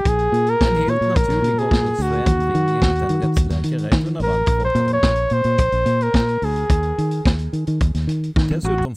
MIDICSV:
0, 0, Header, 1, 4, 480
1, 0, Start_track
1, 0, Key_signature, -5, "minor"
1, 0, Tempo, 552995
1, 49, Time_signature, 4, 2, 24, 8
1, 7684, End_track
2, 0, Start_track
2, 0, Title_t, "Flugelhorn"
2, 0, Program_c, 0, 56
2, 73, Note_on_c, 0, 68, 118
2, 430, Note_on_c, 0, 70, 104
2, 443, Note_off_c, 0, 68, 0
2, 778, Note_on_c, 0, 73, 100
2, 791, Note_off_c, 0, 70, 0
2, 1007, Note_on_c, 0, 70, 92
2, 1020, Note_off_c, 0, 73, 0
2, 1377, Note_on_c, 0, 68, 91
2, 1390, Note_off_c, 0, 70, 0
2, 1753, Note_on_c, 0, 66, 96
2, 1766, Note_off_c, 0, 68, 0
2, 3182, Note_off_c, 0, 66, 0
2, 3673, Note_on_c, 0, 70, 99
2, 3997, Note_off_c, 0, 70, 0
2, 4033, Note_on_c, 0, 72, 94
2, 4246, Note_off_c, 0, 72, 0
2, 4280, Note_on_c, 0, 73, 106
2, 4627, Note_on_c, 0, 72, 116
2, 4640, Note_off_c, 0, 73, 0
2, 5231, Note_on_c, 0, 70, 97
2, 5244, Note_off_c, 0, 72, 0
2, 5592, Note_on_c, 0, 68, 84
2, 5605, Note_off_c, 0, 70, 0
2, 6302, Note_off_c, 0, 68, 0
2, 7505, Note_on_c, 0, 66, 89
2, 7684, Note_off_c, 0, 66, 0
2, 7684, End_track
3, 0, Start_track
3, 0, Title_t, "Fingered electric bass"
3, 0, Program_c, 1, 33
3, 46, Note_on_c, 1, 34, 110
3, 234, Note_off_c, 1, 34, 0
3, 279, Note_on_c, 1, 46, 101
3, 470, Note_off_c, 1, 46, 0
3, 529, Note_on_c, 1, 34, 106
3, 716, Note_off_c, 1, 34, 0
3, 760, Note_on_c, 1, 46, 102
3, 857, Note_off_c, 1, 46, 0
3, 876, Note_on_c, 1, 46, 85
3, 975, Note_off_c, 1, 46, 0
3, 1006, Note_on_c, 1, 34, 92
3, 1101, Note_off_c, 1, 34, 0
3, 1117, Note_on_c, 1, 34, 90
3, 1215, Note_off_c, 1, 34, 0
3, 1235, Note_on_c, 1, 46, 101
3, 1428, Note_off_c, 1, 46, 0
3, 1486, Note_on_c, 1, 46, 107
3, 1675, Note_off_c, 1, 46, 0
3, 1723, Note_on_c, 1, 38, 98
3, 1913, Note_off_c, 1, 38, 0
3, 1966, Note_on_c, 1, 39, 105
3, 2155, Note_off_c, 1, 39, 0
3, 2209, Note_on_c, 1, 51, 106
3, 2396, Note_off_c, 1, 51, 0
3, 2447, Note_on_c, 1, 39, 103
3, 2636, Note_off_c, 1, 39, 0
3, 2688, Note_on_c, 1, 51, 94
3, 2782, Note_off_c, 1, 51, 0
3, 2805, Note_on_c, 1, 51, 92
3, 2901, Note_off_c, 1, 51, 0
3, 2923, Note_on_c, 1, 39, 97
3, 3019, Note_off_c, 1, 39, 0
3, 3040, Note_on_c, 1, 39, 91
3, 3137, Note_off_c, 1, 39, 0
3, 3159, Note_on_c, 1, 51, 87
3, 3351, Note_off_c, 1, 51, 0
3, 3405, Note_on_c, 1, 51, 113
3, 3594, Note_off_c, 1, 51, 0
3, 3643, Note_on_c, 1, 33, 93
3, 3833, Note_off_c, 1, 33, 0
3, 3881, Note_on_c, 1, 34, 105
3, 4072, Note_off_c, 1, 34, 0
3, 4121, Note_on_c, 1, 46, 112
3, 4312, Note_off_c, 1, 46, 0
3, 4366, Note_on_c, 1, 34, 109
3, 4555, Note_off_c, 1, 34, 0
3, 4610, Note_on_c, 1, 46, 95
3, 4704, Note_off_c, 1, 46, 0
3, 4727, Note_on_c, 1, 46, 89
3, 4822, Note_off_c, 1, 46, 0
3, 4846, Note_on_c, 1, 34, 90
3, 4941, Note_off_c, 1, 34, 0
3, 4967, Note_on_c, 1, 34, 90
3, 5062, Note_off_c, 1, 34, 0
3, 5083, Note_on_c, 1, 46, 107
3, 5274, Note_off_c, 1, 46, 0
3, 5332, Note_on_c, 1, 46, 102
3, 5519, Note_off_c, 1, 46, 0
3, 5571, Note_on_c, 1, 38, 94
3, 5759, Note_off_c, 1, 38, 0
3, 5812, Note_on_c, 1, 39, 102
3, 5999, Note_off_c, 1, 39, 0
3, 6061, Note_on_c, 1, 51, 104
3, 6245, Note_off_c, 1, 51, 0
3, 6296, Note_on_c, 1, 39, 101
3, 6482, Note_off_c, 1, 39, 0
3, 6535, Note_on_c, 1, 51, 94
3, 6627, Note_off_c, 1, 51, 0
3, 6663, Note_on_c, 1, 51, 96
3, 6752, Note_off_c, 1, 51, 0
3, 6778, Note_on_c, 1, 39, 98
3, 6869, Note_off_c, 1, 39, 0
3, 6896, Note_on_c, 1, 39, 94
3, 6988, Note_off_c, 1, 39, 0
3, 7008, Note_on_c, 1, 51, 83
3, 7197, Note_off_c, 1, 51, 0
3, 7259, Note_on_c, 1, 51, 103
3, 7444, Note_off_c, 1, 51, 0
3, 7490, Note_on_c, 1, 33, 83
3, 7678, Note_off_c, 1, 33, 0
3, 7684, End_track
4, 0, Start_track
4, 0, Title_t, "Drums"
4, 45, Note_on_c, 9, 42, 71
4, 46, Note_on_c, 9, 36, 114
4, 131, Note_off_c, 9, 42, 0
4, 133, Note_off_c, 9, 36, 0
4, 162, Note_on_c, 9, 42, 41
4, 249, Note_off_c, 9, 42, 0
4, 293, Note_on_c, 9, 42, 60
4, 380, Note_off_c, 9, 42, 0
4, 404, Note_on_c, 9, 42, 46
4, 491, Note_off_c, 9, 42, 0
4, 528, Note_on_c, 9, 36, 106
4, 533, Note_on_c, 9, 38, 106
4, 614, Note_off_c, 9, 36, 0
4, 620, Note_off_c, 9, 38, 0
4, 646, Note_on_c, 9, 42, 43
4, 732, Note_off_c, 9, 42, 0
4, 762, Note_on_c, 9, 42, 52
4, 849, Note_off_c, 9, 42, 0
4, 884, Note_on_c, 9, 42, 49
4, 971, Note_off_c, 9, 42, 0
4, 1007, Note_on_c, 9, 36, 123
4, 1008, Note_on_c, 9, 42, 79
4, 1094, Note_off_c, 9, 36, 0
4, 1095, Note_off_c, 9, 42, 0
4, 1126, Note_on_c, 9, 42, 54
4, 1137, Note_on_c, 9, 38, 36
4, 1213, Note_off_c, 9, 42, 0
4, 1224, Note_off_c, 9, 38, 0
4, 1250, Note_on_c, 9, 42, 78
4, 1337, Note_off_c, 9, 42, 0
4, 1375, Note_on_c, 9, 42, 43
4, 1462, Note_off_c, 9, 42, 0
4, 1486, Note_on_c, 9, 36, 107
4, 1502, Note_on_c, 9, 38, 116
4, 1573, Note_off_c, 9, 36, 0
4, 1589, Note_off_c, 9, 38, 0
4, 1616, Note_on_c, 9, 42, 44
4, 1703, Note_off_c, 9, 42, 0
4, 1736, Note_on_c, 9, 46, 57
4, 1822, Note_off_c, 9, 46, 0
4, 1851, Note_on_c, 9, 42, 44
4, 1938, Note_off_c, 9, 42, 0
4, 1964, Note_on_c, 9, 42, 84
4, 1965, Note_on_c, 9, 36, 123
4, 2051, Note_off_c, 9, 36, 0
4, 2051, Note_off_c, 9, 42, 0
4, 2084, Note_on_c, 9, 42, 44
4, 2171, Note_off_c, 9, 42, 0
4, 2210, Note_on_c, 9, 42, 62
4, 2296, Note_off_c, 9, 42, 0
4, 2321, Note_on_c, 9, 42, 42
4, 2408, Note_off_c, 9, 42, 0
4, 2445, Note_on_c, 9, 36, 104
4, 2449, Note_on_c, 9, 38, 100
4, 2532, Note_off_c, 9, 36, 0
4, 2536, Note_off_c, 9, 38, 0
4, 2563, Note_on_c, 9, 42, 49
4, 2650, Note_off_c, 9, 42, 0
4, 2681, Note_on_c, 9, 42, 63
4, 2768, Note_off_c, 9, 42, 0
4, 2795, Note_on_c, 9, 42, 50
4, 2882, Note_off_c, 9, 42, 0
4, 2918, Note_on_c, 9, 42, 80
4, 2923, Note_on_c, 9, 36, 117
4, 3005, Note_off_c, 9, 42, 0
4, 3010, Note_off_c, 9, 36, 0
4, 3039, Note_on_c, 9, 42, 60
4, 3050, Note_on_c, 9, 38, 36
4, 3126, Note_off_c, 9, 42, 0
4, 3137, Note_off_c, 9, 38, 0
4, 3155, Note_on_c, 9, 42, 79
4, 3242, Note_off_c, 9, 42, 0
4, 3283, Note_on_c, 9, 42, 49
4, 3370, Note_off_c, 9, 42, 0
4, 3400, Note_on_c, 9, 36, 112
4, 3404, Note_on_c, 9, 38, 116
4, 3487, Note_off_c, 9, 36, 0
4, 3491, Note_off_c, 9, 38, 0
4, 3520, Note_on_c, 9, 42, 46
4, 3607, Note_off_c, 9, 42, 0
4, 3643, Note_on_c, 9, 46, 62
4, 3730, Note_off_c, 9, 46, 0
4, 3757, Note_on_c, 9, 42, 45
4, 3844, Note_off_c, 9, 42, 0
4, 3872, Note_on_c, 9, 42, 74
4, 3881, Note_on_c, 9, 36, 113
4, 3959, Note_off_c, 9, 42, 0
4, 3968, Note_off_c, 9, 36, 0
4, 3989, Note_on_c, 9, 42, 40
4, 4076, Note_off_c, 9, 42, 0
4, 4125, Note_on_c, 9, 42, 61
4, 4211, Note_off_c, 9, 42, 0
4, 4232, Note_on_c, 9, 42, 48
4, 4319, Note_off_c, 9, 42, 0
4, 4366, Note_on_c, 9, 36, 103
4, 4366, Note_on_c, 9, 38, 105
4, 4452, Note_off_c, 9, 36, 0
4, 4453, Note_off_c, 9, 38, 0
4, 4475, Note_on_c, 9, 42, 51
4, 4561, Note_off_c, 9, 42, 0
4, 4598, Note_on_c, 9, 42, 57
4, 4685, Note_off_c, 9, 42, 0
4, 4720, Note_on_c, 9, 42, 51
4, 4807, Note_off_c, 9, 42, 0
4, 4843, Note_on_c, 9, 42, 87
4, 4849, Note_on_c, 9, 36, 119
4, 4930, Note_off_c, 9, 42, 0
4, 4936, Note_off_c, 9, 36, 0
4, 4966, Note_on_c, 9, 42, 53
4, 5053, Note_off_c, 9, 42, 0
4, 5084, Note_on_c, 9, 42, 81
4, 5171, Note_off_c, 9, 42, 0
4, 5213, Note_on_c, 9, 42, 46
4, 5300, Note_off_c, 9, 42, 0
4, 5330, Note_on_c, 9, 36, 113
4, 5338, Note_on_c, 9, 38, 109
4, 5417, Note_off_c, 9, 36, 0
4, 5425, Note_off_c, 9, 38, 0
4, 5454, Note_on_c, 9, 42, 39
4, 5541, Note_off_c, 9, 42, 0
4, 5573, Note_on_c, 9, 46, 60
4, 5660, Note_off_c, 9, 46, 0
4, 5693, Note_on_c, 9, 42, 45
4, 5779, Note_off_c, 9, 42, 0
4, 5812, Note_on_c, 9, 42, 85
4, 5813, Note_on_c, 9, 36, 113
4, 5899, Note_off_c, 9, 42, 0
4, 5900, Note_off_c, 9, 36, 0
4, 5925, Note_on_c, 9, 42, 44
4, 6012, Note_off_c, 9, 42, 0
4, 6062, Note_on_c, 9, 42, 66
4, 6149, Note_off_c, 9, 42, 0
4, 6172, Note_on_c, 9, 42, 51
4, 6259, Note_off_c, 9, 42, 0
4, 6297, Note_on_c, 9, 36, 116
4, 6306, Note_on_c, 9, 38, 108
4, 6384, Note_off_c, 9, 36, 0
4, 6393, Note_off_c, 9, 38, 0
4, 6411, Note_on_c, 9, 42, 50
4, 6498, Note_off_c, 9, 42, 0
4, 6538, Note_on_c, 9, 42, 63
4, 6625, Note_off_c, 9, 42, 0
4, 6656, Note_on_c, 9, 42, 55
4, 6743, Note_off_c, 9, 42, 0
4, 6774, Note_on_c, 9, 42, 82
4, 6778, Note_on_c, 9, 36, 118
4, 6861, Note_off_c, 9, 42, 0
4, 6865, Note_off_c, 9, 36, 0
4, 6897, Note_on_c, 9, 42, 58
4, 6907, Note_on_c, 9, 38, 37
4, 6983, Note_off_c, 9, 42, 0
4, 6994, Note_off_c, 9, 38, 0
4, 7019, Note_on_c, 9, 42, 78
4, 7106, Note_off_c, 9, 42, 0
4, 7148, Note_on_c, 9, 42, 45
4, 7234, Note_off_c, 9, 42, 0
4, 7257, Note_on_c, 9, 36, 108
4, 7273, Note_on_c, 9, 38, 61
4, 7344, Note_off_c, 9, 36, 0
4, 7360, Note_off_c, 9, 38, 0
4, 7383, Note_on_c, 9, 48, 66
4, 7470, Note_off_c, 9, 48, 0
4, 7503, Note_on_c, 9, 45, 82
4, 7590, Note_off_c, 9, 45, 0
4, 7621, Note_on_c, 9, 43, 88
4, 7684, Note_off_c, 9, 43, 0
4, 7684, End_track
0, 0, End_of_file